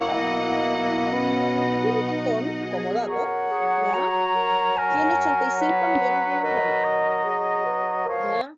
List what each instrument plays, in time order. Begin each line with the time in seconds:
Already playing: double bass section F#1, cello section F#2, bassoon A#3, viola section E4, violin section C#5 F#5
0.12 double bass section B1, cello section B2, bassoon A#3, violin section D#5
1.13 bassoon B3, viola section C#4
1.64 viola section D#4
2.63 viola section G#4
3.08 bassoon F#3, clarinet A#4, oboe C#5, flute F#5
3.51 clarinet G#4
3.93 clarinet F#4, flute A#5
4.35 clarinet A#4
4.77 oboe A#4, clarinet C#5, flute G#5
5.59 oboe B4, clarinet C#5, flute F#5
6.01 clarinet B4
6.42 clarinet A#4, oboe B4, flute D#5
6.84 oboe D#5
7.25 clarinet G#4
7.66 clarinet B4
8.06 bassoon F3, clarinet A#4, oboe C#5, flute F5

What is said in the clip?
acá abajo. Claro. Un ratón, como dato, ¿ya? Tiene 85 millones de neuronas. ¿Ya?